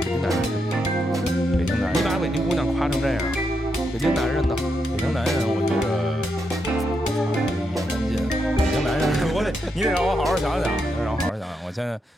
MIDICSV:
0, 0, Header, 1, 5, 480
1, 0, Start_track
1, 0, Tempo, 414365
1, 22, Time_signature, 4, 2, 24, 8
1, 13083, End_track
2, 0, Start_track
2, 0, Title_t, "Tonewheel organ"
2, 0, Program_c, 0, 16
2, 65, Note_on_c, 0, 70, 96
2, 74, Note_on_c, 0, 65, 76
2, 497, Note_off_c, 0, 65, 0
2, 532, Note_on_c, 0, 68, 88
2, 538, Note_off_c, 0, 70, 0
2, 546, Note_on_c, 0, 63, 76
2, 820, Note_off_c, 0, 63, 0
2, 842, Note_on_c, 0, 65, 80
2, 843, Note_off_c, 0, 68, 0
2, 853, Note_on_c, 0, 62, 66
2, 911, Note_off_c, 0, 65, 0
2, 919, Note_off_c, 0, 62, 0
2, 996, Note_on_c, 0, 65, 93
2, 1005, Note_on_c, 0, 60, 70
2, 1390, Note_off_c, 0, 60, 0
2, 1427, Note_off_c, 0, 65, 0
2, 1427, Note_on_c, 0, 59, 65
2, 1473, Note_off_c, 0, 59, 0
2, 1479, Note_on_c, 0, 60, 90
2, 1496, Note_on_c, 0, 53, 73
2, 1919, Note_off_c, 0, 60, 0
2, 1928, Note_off_c, 0, 53, 0
2, 1959, Note_on_c, 0, 62, 85
2, 1978, Note_on_c, 0, 59, 69
2, 2157, Note_off_c, 0, 59, 0
2, 2167, Note_on_c, 0, 63, 67
2, 2168, Note_off_c, 0, 62, 0
2, 2268, Note_off_c, 0, 63, 0
2, 2270, Note_on_c, 0, 64, 89
2, 2291, Note_on_c, 0, 61, 70
2, 3661, Note_off_c, 0, 64, 0
2, 3671, Note_off_c, 0, 61, 0
2, 3704, Note_on_c, 0, 65, 93
2, 3737, Note_on_c, 0, 61, 73
2, 3855, Note_off_c, 0, 65, 0
2, 3873, Note_off_c, 0, 61, 0
2, 3886, Note_on_c, 0, 67, 101
2, 3911, Note_on_c, 0, 64, 73
2, 4336, Note_on_c, 0, 65, 95
2, 4337, Note_off_c, 0, 64, 0
2, 4371, Note_off_c, 0, 67, 0
2, 4372, Note_on_c, 0, 60, 70
2, 4481, Note_off_c, 0, 65, 0
2, 4509, Note_off_c, 0, 60, 0
2, 4645, Note_on_c, 0, 64, 85
2, 4671, Note_on_c, 0, 62, 66
2, 4797, Note_on_c, 0, 67, 91
2, 4806, Note_off_c, 0, 64, 0
2, 4820, Note_off_c, 0, 62, 0
2, 4833, Note_on_c, 0, 64, 73
2, 5277, Note_off_c, 0, 64, 0
2, 5280, Note_on_c, 0, 65, 95
2, 5307, Note_off_c, 0, 67, 0
2, 5322, Note_on_c, 0, 60, 73
2, 5740, Note_off_c, 0, 65, 0
2, 5762, Note_off_c, 0, 60, 0
2, 5772, Note_on_c, 0, 64, 90
2, 5809, Note_on_c, 0, 58, 70
2, 5918, Note_off_c, 0, 64, 0
2, 5947, Note_off_c, 0, 58, 0
2, 6099, Note_on_c, 0, 67, 98
2, 6138, Note_on_c, 0, 64, 71
2, 6721, Note_off_c, 0, 64, 0
2, 7495, Note_off_c, 0, 67, 0
2, 7533, Note_on_c, 0, 67, 84
2, 7566, Note_on_c, 0, 63, 68
2, 7609, Note_off_c, 0, 67, 0
2, 7635, Note_off_c, 0, 63, 0
2, 7695, Note_on_c, 0, 69, 87
2, 7733, Note_on_c, 0, 65, 74
2, 8167, Note_off_c, 0, 65, 0
2, 8175, Note_on_c, 0, 68, 91
2, 8196, Note_off_c, 0, 69, 0
2, 8202, Note_on_c, 0, 62, 68
2, 8490, Note_off_c, 0, 62, 0
2, 8505, Note_on_c, 0, 65, 83
2, 8507, Note_off_c, 0, 68, 0
2, 8539, Note_on_c, 0, 62, 61
2, 8632, Note_off_c, 0, 65, 0
2, 8646, Note_on_c, 0, 65, 82
2, 8675, Note_off_c, 0, 62, 0
2, 8691, Note_on_c, 0, 62, 67
2, 9102, Note_off_c, 0, 65, 0
2, 9126, Note_off_c, 0, 62, 0
2, 9132, Note_on_c, 0, 60, 81
2, 9166, Note_on_c, 0, 57, 60
2, 9585, Note_off_c, 0, 60, 0
2, 9603, Note_off_c, 0, 57, 0
2, 9616, Note_on_c, 0, 63, 86
2, 9635, Note_on_c, 0, 60, 67
2, 9915, Note_off_c, 0, 63, 0
2, 9924, Note_on_c, 0, 67, 105
2, 9926, Note_off_c, 0, 60, 0
2, 9957, Note_on_c, 0, 63, 64
2, 10548, Note_off_c, 0, 63, 0
2, 10596, Note_off_c, 0, 67, 0
2, 11372, Note_on_c, 0, 66, 82
2, 11397, Note_on_c, 0, 62, 69
2, 11542, Note_off_c, 0, 62, 0
2, 11542, Note_on_c, 0, 70, 93
2, 11545, Note_off_c, 0, 66, 0
2, 11581, Note_on_c, 0, 67, 72
2, 12011, Note_off_c, 0, 67, 0
2, 12026, Note_on_c, 0, 68, 85
2, 12038, Note_off_c, 0, 70, 0
2, 12044, Note_on_c, 0, 62, 68
2, 12320, Note_off_c, 0, 68, 0
2, 12329, Note_off_c, 0, 62, 0
2, 12353, Note_on_c, 0, 67, 81
2, 12377, Note_on_c, 0, 63, 68
2, 12507, Note_on_c, 0, 65, 89
2, 12512, Note_off_c, 0, 63, 0
2, 12515, Note_off_c, 0, 67, 0
2, 12535, Note_on_c, 0, 62, 68
2, 12900, Note_off_c, 0, 65, 0
2, 12915, Note_off_c, 0, 62, 0
2, 12956, Note_on_c, 0, 61, 65
2, 12997, Note_off_c, 0, 61, 0
2, 13001, Note_on_c, 0, 62, 85
2, 13028, Note_on_c, 0, 58, 68
2, 13083, Note_off_c, 0, 58, 0
2, 13083, Note_off_c, 0, 62, 0
2, 13083, End_track
3, 0, Start_track
3, 0, Title_t, "Hollow-body jazz guitar"
3, 0, Program_c, 1, 26
3, 352, Note_on_c, 1, 51, 65
3, 356, Note_on_c, 1, 58, 66
3, 368, Note_on_c, 1, 60, 72
3, 493, Note_off_c, 1, 51, 0
3, 495, Note_off_c, 1, 58, 0
3, 501, Note_off_c, 1, 60, 0
3, 833, Note_on_c, 1, 51, 67
3, 833, Note_on_c, 1, 58, 61
3, 840, Note_on_c, 1, 60, 68
3, 1438, Note_off_c, 1, 51, 0
3, 1438, Note_off_c, 1, 58, 0
3, 1441, Note_off_c, 1, 60, 0
3, 2277, Note_on_c, 1, 52, 71
3, 2282, Note_on_c, 1, 56, 77
3, 2881, Note_off_c, 1, 52, 0
3, 2883, Note_off_c, 1, 56, 0
3, 4677, Note_on_c, 1, 55, 68
3, 4679, Note_on_c, 1, 64, 79
3, 4682, Note_on_c, 1, 60, 80
3, 4818, Note_off_c, 1, 55, 0
3, 4819, Note_off_c, 1, 64, 0
3, 4820, Note_off_c, 1, 60, 0
3, 6603, Note_on_c, 1, 55, 69
3, 6612, Note_on_c, 1, 61, 69
3, 6613, Note_on_c, 1, 65, 70
3, 6741, Note_off_c, 1, 55, 0
3, 6746, Note_off_c, 1, 61, 0
3, 6746, Note_off_c, 1, 65, 0
3, 7723, Note_on_c, 1, 50, 76
3, 7726, Note_on_c, 1, 57, 89
3, 7736, Note_on_c, 1, 65, 84
3, 7737, Note_on_c, 1, 60, 82
3, 8000, Note_off_c, 1, 50, 0
3, 8002, Note_off_c, 1, 57, 0
3, 8007, Note_off_c, 1, 60, 0
3, 8007, Note_off_c, 1, 65, 0
3, 8520, Note_on_c, 1, 50, 69
3, 8528, Note_on_c, 1, 57, 66
3, 8530, Note_on_c, 1, 60, 71
3, 8535, Note_on_c, 1, 65, 78
3, 8659, Note_off_c, 1, 50, 0
3, 8663, Note_off_c, 1, 57, 0
3, 8664, Note_off_c, 1, 60, 0
3, 8666, Note_off_c, 1, 65, 0
3, 9952, Note_on_c, 1, 55, 73
3, 9958, Note_on_c, 1, 60, 70
3, 9967, Note_on_c, 1, 63, 81
3, 10095, Note_off_c, 1, 55, 0
3, 10098, Note_off_c, 1, 60, 0
3, 10102, Note_off_c, 1, 63, 0
3, 10425, Note_on_c, 1, 50, 56
3, 10435, Note_on_c, 1, 57, 69
3, 10442, Note_on_c, 1, 60, 66
3, 10443, Note_on_c, 1, 66, 64
3, 11034, Note_off_c, 1, 50, 0
3, 11039, Note_off_c, 1, 57, 0
3, 11043, Note_off_c, 1, 60, 0
3, 11043, Note_off_c, 1, 66, 0
3, 12335, Note_on_c, 1, 58, 59
3, 12336, Note_on_c, 1, 55, 61
3, 12342, Note_on_c, 1, 65, 64
3, 12343, Note_on_c, 1, 69, 68
3, 12485, Note_off_c, 1, 55, 0
3, 12485, Note_off_c, 1, 58, 0
3, 12488, Note_off_c, 1, 65, 0
3, 12489, Note_off_c, 1, 69, 0
3, 13083, End_track
4, 0, Start_track
4, 0, Title_t, "Tonewheel organ"
4, 0, Program_c, 2, 16
4, 20, Note_on_c, 2, 41, 88
4, 487, Note_off_c, 2, 41, 0
4, 500, Note_on_c, 2, 45, 84
4, 967, Note_off_c, 2, 45, 0
4, 984, Note_on_c, 2, 43, 79
4, 1450, Note_off_c, 2, 43, 0
4, 1461, Note_on_c, 2, 41, 90
4, 1928, Note_off_c, 2, 41, 0
4, 1944, Note_on_c, 2, 40, 78
4, 2099, Note_off_c, 2, 40, 0
4, 2101, Note_on_c, 2, 38, 57
4, 2252, Note_on_c, 2, 35, 73
4, 2263, Note_off_c, 2, 38, 0
4, 2407, Note_off_c, 2, 35, 0
4, 2421, Note_on_c, 2, 37, 86
4, 2578, Note_off_c, 2, 37, 0
4, 2582, Note_on_c, 2, 35, 52
4, 2734, Note_on_c, 2, 32, 68
4, 2744, Note_off_c, 2, 35, 0
4, 2888, Note_off_c, 2, 32, 0
4, 2900, Note_on_c, 2, 35, 82
4, 3369, Note_off_c, 2, 35, 0
4, 3385, Note_on_c, 2, 34, 89
4, 3852, Note_off_c, 2, 34, 0
4, 3860, Note_on_c, 2, 33, 82
4, 4329, Note_off_c, 2, 33, 0
4, 4337, Note_on_c, 2, 34, 91
4, 4490, Note_on_c, 2, 33, 56
4, 4497, Note_off_c, 2, 34, 0
4, 4651, Note_on_c, 2, 31, 61
4, 4658, Note_off_c, 2, 33, 0
4, 4807, Note_off_c, 2, 31, 0
4, 4821, Note_on_c, 2, 36, 90
4, 5290, Note_off_c, 2, 36, 0
4, 5297, Note_on_c, 2, 38, 86
4, 5768, Note_off_c, 2, 38, 0
4, 5777, Note_on_c, 2, 40, 88
4, 6248, Note_off_c, 2, 40, 0
4, 6252, Note_on_c, 2, 43, 88
4, 6725, Note_off_c, 2, 43, 0
4, 6740, Note_on_c, 2, 45, 87
4, 7210, Note_off_c, 2, 45, 0
4, 7219, Note_on_c, 2, 41, 85
4, 7689, Note_off_c, 2, 41, 0
4, 7698, Note_on_c, 2, 38, 86
4, 8168, Note_off_c, 2, 38, 0
4, 8181, Note_on_c, 2, 45, 89
4, 8650, Note_off_c, 2, 45, 0
4, 8663, Note_on_c, 2, 41, 79
4, 9130, Note_off_c, 2, 41, 0
4, 9144, Note_on_c, 2, 36, 92
4, 9611, Note_off_c, 2, 36, 0
4, 9627, Note_on_c, 2, 33, 86
4, 10092, Note_off_c, 2, 33, 0
4, 10107, Note_on_c, 2, 31, 87
4, 10572, Note_off_c, 2, 31, 0
4, 10585, Note_on_c, 2, 30, 88
4, 11051, Note_off_c, 2, 30, 0
4, 11059, Note_on_c, 2, 32, 83
4, 11527, Note_off_c, 2, 32, 0
4, 11539, Note_on_c, 2, 31, 93
4, 12007, Note_off_c, 2, 31, 0
4, 12017, Note_on_c, 2, 34, 91
4, 12486, Note_off_c, 2, 34, 0
4, 12494, Note_on_c, 2, 38, 82
4, 12964, Note_off_c, 2, 38, 0
4, 12972, Note_on_c, 2, 41, 93
4, 13083, Note_off_c, 2, 41, 0
4, 13083, End_track
5, 0, Start_track
5, 0, Title_t, "Drums"
5, 21, Note_on_c, 9, 51, 68
5, 22, Note_on_c, 9, 36, 21
5, 136, Note_off_c, 9, 51, 0
5, 138, Note_off_c, 9, 36, 0
5, 341, Note_on_c, 9, 38, 60
5, 457, Note_off_c, 9, 38, 0
5, 503, Note_on_c, 9, 44, 69
5, 503, Note_on_c, 9, 51, 64
5, 505, Note_on_c, 9, 36, 29
5, 619, Note_off_c, 9, 44, 0
5, 619, Note_off_c, 9, 51, 0
5, 621, Note_off_c, 9, 36, 0
5, 822, Note_on_c, 9, 51, 45
5, 937, Note_off_c, 9, 51, 0
5, 981, Note_on_c, 9, 51, 64
5, 986, Note_on_c, 9, 36, 20
5, 1097, Note_off_c, 9, 51, 0
5, 1101, Note_off_c, 9, 36, 0
5, 1310, Note_on_c, 9, 38, 37
5, 1426, Note_off_c, 9, 38, 0
5, 1461, Note_on_c, 9, 44, 58
5, 1461, Note_on_c, 9, 51, 69
5, 1465, Note_on_c, 9, 36, 22
5, 1577, Note_off_c, 9, 44, 0
5, 1577, Note_off_c, 9, 51, 0
5, 1581, Note_off_c, 9, 36, 0
5, 1781, Note_on_c, 9, 36, 55
5, 1897, Note_off_c, 9, 36, 0
5, 1938, Note_on_c, 9, 51, 60
5, 1944, Note_on_c, 9, 36, 23
5, 2054, Note_off_c, 9, 51, 0
5, 2060, Note_off_c, 9, 36, 0
5, 2254, Note_on_c, 9, 51, 76
5, 2259, Note_on_c, 9, 38, 82
5, 2370, Note_off_c, 9, 51, 0
5, 2374, Note_off_c, 9, 38, 0
5, 2422, Note_on_c, 9, 44, 54
5, 2538, Note_off_c, 9, 44, 0
5, 2738, Note_on_c, 9, 51, 45
5, 2854, Note_off_c, 9, 51, 0
5, 2905, Note_on_c, 9, 36, 25
5, 2905, Note_on_c, 9, 51, 57
5, 3021, Note_off_c, 9, 36, 0
5, 3021, Note_off_c, 9, 51, 0
5, 3385, Note_on_c, 9, 44, 60
5, 3385, Note_on_c, 9, 51, 75
5, 3386, Note_on_c, 9, 36, 23
5, 3501, Note_off_c, 9, 44, 0
5, 3501, Note_off_c, 9, 51, 0
5, 3502, Note_off_c, 9, 36, 0
5, 3699, Note_on_c, 9, 51, 48
5, 3815, Note_off_c, 9, 51, 0
5, 3861, Note_on_c, 9, 51, 69
5, 3864, Note_on_c, 9, 36, 20
5, 3977, Note_off_c, 9, 51, 0
5, 3979, Note_off_c, 9, 36, 0
5, 4334, Note_on_c, 9, 44, 54
5, 4334, Note_on_c, 9, 51, 69
5, 4342, Note_on_c, 9, 36, 23
5, 4450, Note_off_c, 9, 44, 0
5, 4450, Note_off_c, 9, 51, 0
5, 4458, Note_off_c, 9, 36, 0
5, 4657, Note_on_c, 9, 51, 44
5, 4772, Note_off_c, 9, 51, 0
5, 4817, Note_on_c, 9, 51, 58
5, 4821, Note_on_c, 9, 38, 42
5, 4824, Note_on_c, 9, 36, 18
5, 4932, Note_off_c, 9, 51, 0
5, 4937, Note_off_c, 9, 38, 0
5, 4940, Note_off_c, 9, 36, 0
5, 5140, Note_on_c, 9, 36, 57
5, 5256, Note_off_c, 9, 36, 0
5, 5298, Note_on_c, 9, 44, 60
5, 5298, Note_on_c, 9, 51, 68
5, 5302, Note_on_c, 9, 36, 24
5, 5414, Note_off_c, 9, 44, 0
5, 5414, Note_off_c, 9, 51, 0
5, 5418, Note_off_c, 9, 36, 0
5, 5613, Note_on_c, 9, 51, 47
5, 5729, Note_off_c, 9, 51, 0
5, 5776, Note_on_c, 9, 51, 67
5, 5783, Note_on_c, 9, 36, 23
5, 5892, Note_off_c, 9, 51, 0
5, 5899, Note_off_c, 9, 36, 0
5, 6092, Note_on_c, 9, 51, 73
5, 6097, Note_on_c, 9, 38, 80
5, 6208, Note_off_c, 9, 51, 0
5, 6213, Note_off_c, 9, 38, 0
5, 6250, Note_on_c, 9, 44, 54
5, 6366, Note_off_c, 9, 44, 0
5, 6573, Note_on_c, 9, 51, 45
5, 6688, Note_off_c, 9, 51, 0
5, 6738, Note_on_c, 9, 51, 60
5, 6742, Note_on_c, 9, 36, 26
5, 6853, Note_off_c, 9, 51, 0
5, 6857, Note_off_c, 9, 36, 0
5, 7218, Note_on_c, 9, 44, 57
5, 7218, Note_on_c, 9, 51, 68
5, 7223, Note_on_c, 9, 36, 19
5, 7334, Note_off_c, 9, 44, 0
5, 7334, Note_off_c, 9, 51, 0
5, 7339, Note_off_c, 9, 36, 0
5, 7382, Note_on_c, 9, 38, 28
5, 7498, Note_off_c, 9, 38, 0
5, 7531, Note_on_c, 9, 51, 46
5, 7538, Note_on_c, 9, 38, 49
5, 7646, Note_off_c, 9, 51, 0
5, 7654, Note_off_c, 9, 38, 0
5, 7699, Note_on_c, 9, 51, 63
5, 7704, Note_on_c, 9, 36, 26
5, 7815, Note_off_c, 9, 51, 0
5, 7819, Note_off_c, 9, 36, 0
5, 8180, Note_on_c, 9, 44, 55
5, 8180, Note_on_c, 9, 51, 78
5, 8185, Note_on_c, 9, 36, 25
5, 8296, Note_off_c, 9, 44, 0
5, 8296, Note_off_c, 9, 51, 0
5, 8301, Note_off_c, 9, 36, 0
5, 8502, Note_on_c, 9, 51, 47
5, 8618, Note_off_c, 9, 51, 0
5, 8663, Note_on_c, 9, 51, 61
5, 8668, Note_on_c, 9, 36, 25
5, 8779, Note_off_c, 9, 51, 0
5, 8784, Note_off_c, 9, 36, 0
5, 8983, Note_on_c, 9, 38, 53
5, 9099, Note_off_c, 9, 38, 0
5, 9147, Note_on_c, 9, 44, 54
5, 9147, Note_on_c, 9, 51, 64
5, 9149, Note_on_c, 9, 36, 25
5, 9263, Note_off_c, 9, 44, 0
5, 9263, Note_off_c, 9, 51, 0
5, 9265, Note_off_c, 9, 36, 0
5, 9469, Note_on_c, 9, 51, 47
5, 9584, Note_off_c, 9, 51, 0
5, 9629, Note_on_c, 9, 36, 23
5, 9629, Note_on_c, 9, 51, 65
5, 9745, Note_off_c, 9, 36, 0
5, 9745, Note_off_c, 9, 51, 0
5, 9944, Note_on_c, 9, 49, 85
5, 9945, Note_on_c, 9, 36, 92
5, 10060, Note_off_c, 9, 49, 0
5, 10061, Note_off_c, 9, 36, 0
5, 10101, Note_on_c, 9, 44, 57
5, 10217, Note_off_c, 9, 44, 0
5, 10269, Note_on_c, 9, 38, 29
5, 10385, Note_off_c, 9, 38, 0
5, 10422, Note_on_c, 9, 51, 47
5, 10432, Note_on_c, 9, 38, 46
5, 10537, Note_off_c, 9, 51, 0
5, 10548, Note_off_c, 9, 38, 0
5, 10590, Note_on_c, 9, 36, 22
5, 10590, Note_on_c, 9, 51, 62
5, 10706, Note_off_c, 9, 36, 0
5, 10706, Note_off_c, 9, 51, 0
5, 11056, Note_on_c, 9, 44, 60
5, 11056, Note_on_c, 9, 51, 72
5, 11066, Note_on_c, 9, 36, 19
5, 11172, Note_off_c, 9, 44, 0
5, 11172, Note_off_c, 9, 51, 0
5, 11181, Note_off_c, 9, 36, 0
5, 11382, Note_on_c, 9, 51, 44
5, 11498, Note_off_c, 9, 51, 0
5, 11543, Note_on_c, 9, 51, 68
5, 11544, Note_on_c, 9, 36, 22
5, 11659, Note_off_c, 9, 51, 0
5, 11660, Note_off_c, 9, 36, 0
5, 11867, Note_on_c, 9, 38, 46
5, 11983, Note_off_c, 9, 38, 0
5, 12011, Note_on_c, 9, 44, 55
5, 12011, Note_on_c, 9, 51, 71
5, 12021, Note_on_c, 9, 36, 21
5, 12127, Note_off_c, 9, 44, 0
5, 12127, Note_off_c, 9, 51, 0
5, 12137, Note_off_c, 9, 36, 0
5, 12333, Note_on_c, 9, 51, 50
5, 12449, Note_off_c, 9, 51, 0
5, 12492, Note_on_c, 9, 51, 62
5, 12498, Note_on_c, 9, 36, 25
5, 12608, Note_off_c, 9, 51, 0
5, 12614, Note_off_c, 9, 36, 0
5, 12975, Note_on_c, 9, 44, 54
5, 12975, Note_on_c, 9, 51, 70
5, 12976, Note_on_c, 9, 36, 28
5, 13083, Note_off_c, 9, 36, 0
5, 13083, Note_off_c, 9, 44, 0
5, 13083, Note_off_c, 9, 51, 0
5, 13083, End_track
0, 0, End_of_file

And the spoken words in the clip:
北京男人是什么样？北京男人，你把北京姑娘夸成这样，北京男人呢？北京男人，我觉着，我操，你这一言难尽啊！北京男人， 我得你得让我好好想想，你得让我好好想想，我现在